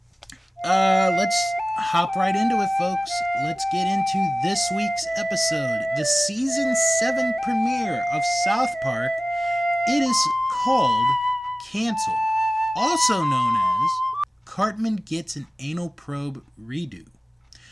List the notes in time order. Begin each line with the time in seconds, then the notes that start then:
0.58 F5
1.59 A5
2.09 G5
3.08 F5
3.57 G5
4.55 F5
5.04 E5
6.00 D5
6.47 E5
7.38 G5
7.85 F5
8.75 E5
9.19 F5
10.08 C6
10.53 B5
11.89 A5
12.78 B5
13.22 C6
14.14 D6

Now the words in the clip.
uh, let's hop right into it, folks. Let's get into this week's episode, the season seven premiere of South Park. It is called "Canceled," also known as Cartman gets an anal probe redo.